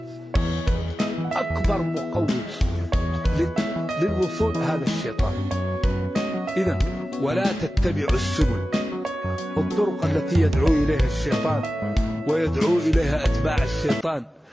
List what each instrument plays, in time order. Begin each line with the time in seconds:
Already playing: fm electric piano B3 E4 F#4 E5
0.34 analog synth bass E2, fm electric piano E3 B3 E4 G#4 D#5, grand piano C#5, kick, crash
0.66 analog synth bass E2, grand piano B4, kick, closed hi-hat
0.99 analog synth bass E3, fm electric piano B3 E4 G#4 E5, grand piano D#5, snare, clap, closed hi-hat, tambourine
1.18 analog synth bass E3
1.24 grand piano F#5
1.31 grand piano E5, closed hi-hat
1.50 analog synth bass E2
1.64 analog synth bass E3, kick, closed hi-hat
1.96 fm electric piano B3 E4 G#4 E5, closed hi-hat
2.14 analog synth bass G#2
2.29 snare, clap, closed hi-hat, tambourine
2.61 analog synth bass F2, kick, closed hi-hat
2.92 analog synth bass E2, fm electric piano E3 B3 E4 G#4 D#5, grand piano C#5, kick, closed hi-hat
3.24 analog synth bass E2, grand piano B4, kick, closed hi-hat
3.56 analog synth bass E3, fm electric piano B3 E4 G#4 C#5, grand piano E5, snare, clap, closed hi-hat, tambourine
3.76 analog synth bass E3
3.89 grand piano D#5, closed hi-hat
4.08 analog synth bass E2
4.22 closed hi-hat
4.40 analog synth bass E2
4.54 analog synth bass E3, fm electric piano B3 E4 G#4 D#5, closed hi-hat
4.87 analog synth bass E3, snare, clap, closed hi-hat, tambourine
5.18 analog synth bass F#2, fm electric piano B3 C#4 F#4 C#5, kick, crash
5.37 analog synth bass G2
5.51 analog synth bass F#2, grand piano C#5, closed hi-hat
5.83 analog synth bass F#2, grand piano B4, kick, closed hi-hat
6.15 analog synth bass F#3, fm electric piano B3 C#4 F#4 C#5, grand piano D#5, snare, clap, closed hi-hat, tambourine
6.34 analog synth bass F#3
6.47 grand piano E5, closed hi-hat
6.66 analog synth bass F#2
6.80 analog synth bass F#3, kick, closed hi-hat
7.12 fm electric piano B3 C#4 F#4 C#5, closed hi-hat
7.30 analog synth bass B2
7.45 snare, clap, closed hi-hat, tambourine
7.77 analog synth bass G2, kick, closed hi-hat
8.08 analog synth bass F#2, fm electric piano B3 C#4 F#4 C#5, grand piano C#5, kick, closed hi-hat
8.40 analog synth bass F#2, grand piano B4, kick, closed hi-hat
8.73 analog synth bass F#3, fm electric piano B3 C#4 F#4 C#5, grand piano D#5, snare, clap, closed hi-hat, tambourine
8.92 analog synth bass F#3
9.05 grand piano C#5, closed hi-hat
9.24 analog synth bass F#2
9.38 analog polysynth F#3 C#4 B4, closed hi-hat
9.56 analog synth bass F#2, analog polysynth F#3 C#4 B4
9.70 analog synth bass F#3, fm electric piano B3 C#4 F#4 A4, closed hi-hat
10.03 analog synth bass F#2, analog polysynth F#3 C#4 B4, clap, high tom
10.35 analog synth bass F#2, mid tom
10.53 analog synth bass E2, floor tom
10.66 analog synth bass A1, fm electric piano A2 B3 E4 A4 C#5, grand piano C#5, kick, splash
10.99 analog synth bass A1, grand piano B4, kick, closed hi-hat
11.31 analog synth bass A2, fm electric piano B3 E4 A4 C#5, grand piano D#5, snare, clap, closed hi-hat, tambourine
11.49 analog synth bass A2
11.63 grand piano E5, closed hi-hat
11.82 analog synth bass G#2
11.97 analog synth bass A2, kick, closed hi-hat
12.28 fm electric piano B3 E4 A4 C#5, closed hi-hat
12.46 analog synth bass E2
12.61 snare, clap, closed hi-hat, tambourine
12.93 analog synth bass A#1, kick, closed hi-hat
13.24 analog synth bass A1, fm electric piano A2 B3 E4 A4 C#5, grand piano C#5, kick, closed hi-hat
13.56 analog synth bass A1, grand piano B4, kick, closed hi-hat
13.89 analog synth bass A2, fm electric piano B3 E4 A4 C#5, grand piano E5, snare, clap, closed hi-hat, tambourine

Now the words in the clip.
أكبر مقوض للوصول هذا الشيطان. إذا ولا تتبعوا السبل. الطرق التي يدعو إليها الشيطان ويدعو إليها أتباع الشيطان